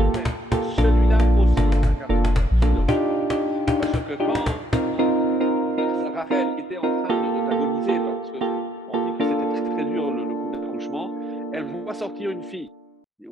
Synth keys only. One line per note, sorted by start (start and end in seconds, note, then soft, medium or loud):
0.00 0.16 A#3 medium
0.00 0.16 F4 medium
0.00 0.16 G4 medium
0.00 0.16 A4 medium
0.51 0.68 A#3 medium
0.51 0.68 F4 medium
0.51 0.68 G4 medium
0.51 0.69 A4 medium
0.78 1.16 A#3 medium
0.78 1.16 D4 medium
0.78 1.16 F4 medium
0.78 1.16 A4 loud
1.19 1.54 A#3 medium
1.19 1.54 D4 medium
1.19 1.54 F4 medium
1.19 1.55 A4 medium
1.57 1.81 A#3 medium
1.57 1.82 D4 medium
1.57 1.82 F4 medium
1.57 1.82 A4 medium
2.09 2.26 A#3 medium
2.09 2.26 D4 medium
2.09 2.26 F4 medium
2.09 2.26 A4 medium
2.62 2.79 A#3 medium
2.62 2.79 D4 medium
2.62 2.79 F4 medium
2.62 2.79 A4 medium
2.88 3.26 D4 medium
2.88 3.26 D#4 medium
2.88 3.27 F4 medium
2.88 3.27 G4 loud
3.30 3.65 D4 medium
3.30 3.65 D#4 medium
3.30 3.65 F4 medium
3.30 3.65 G4 medium
3.67 3.92 D4 medium
3.67 3.92 D#4 medium
3.67 3.92 F4 medium
3.67 3.92 G4 medium
4.20 4.37 D4 medium
4.20 4.37 D#4 medium
4.20 4.37 F4 medium
4.20 4.37 G4 medium
4.72 4.89 C4 medium
4.72 4.89 D#4 medium
4.72 4.89 F4 medium
4.72 4.90 A#4 medium
4.99 5.37 C4 loud
4.99 5.37 D#4 medium
4.99 5.37 F4 medium
4.99 5.37 A#4 loud
5.40 5.75 C4 medium
5.40 5.75 D#4 medium
5.40 5.75 F4 medium
5.40 5.76 A#4 medium
5.78 6.02 C4 medium
5.78 6.03 D#4 medium
5.78 6.03 F4 medium
5.78 6.03 A#4 medium
6.30 6.47 C4 medium
6.30 6.47 D#4 medium
6.30 6.47 F4 medium
6.30 6.47 A#4 medium
6.83 7.00 C4 medium
6.83 7.00 D#4 medium
6.83 7.00 F4 medium
6.83 7.00 A#4 medium
7.09 7.47 A#3 medium
7.09 7.48 F4 medium
7.09 7.48 G4 medium
7.09 7.48 A4 loud
7.51 7.86 A#3 medium
7.51 7.86 F4 medium
7.51 7.86 G4 medium
7.51 7.86 A4 medium
7.88 8.13 A#3 medium
7.88 8.13 F4 medium
7.88 8.13 G4 medium
7.88 8.13 A4 medium
8.41 8.58 A#3 medium
8.41 8.58 F4 medium
8.41 8.58 G4 medium
8.41 8.58 A4 medium
8.94 9.10 A#3 medium
8.94 9.10 F4 medium
8.94 9.10 G4 medium
8.94 9.11 A4 medium
9.20 12.46 A#3 medium
9.20 12.47 D4 medium
9.20 12.47 F4 medium
9.20 12.47 A4 loud